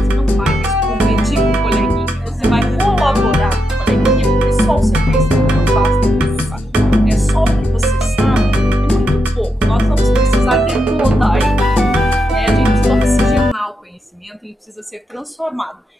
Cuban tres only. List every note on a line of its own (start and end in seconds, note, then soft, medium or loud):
0.46 0.64 A4 medium
0.64 0.82 G4 medium
0.82 1.00 F#4 medium
1.00 1.18 E4 medium
1.18 1.35 D4 medium
1.36 2.04 E4 medium
2.98 3.15 D4 medium
3.16 3.33 G4 medium
3.34 3.51 B4 medium
3.52 3.69 A4 medium
3.70 3.87 C5 loud
3.88 4.05 B4 medium
4.05 4.23 C5 loud
4.24 4.74 B4 medium
4.95 5.13 A4 medium
5.13 5.47 C5 medium
5.49 5.67 C5 loud
5.68 6.01 B4 medium
7.83 8.00 C5 medium
8.01 8.34 D#5 loud
8.37 8.54 D#5 loud
8.54 8.88 D5 medium
9.97 10.15 B4 medium
10.15 10.33 C5 loud
10.33 10.51 D5 medium
10.51 10.68 E5 medium
10.69 11.02 D#5 medium
11.59 11.76 B3 medium
11.76 11.94 D4 medium
11.94 12.29 B3 medium
12.29 12.64 E4 medium
12.66 12.82 B3 loud
12.83 13.18 B3 medium
13.19 13.36 G4 medium
13.37 13.52 B3 medium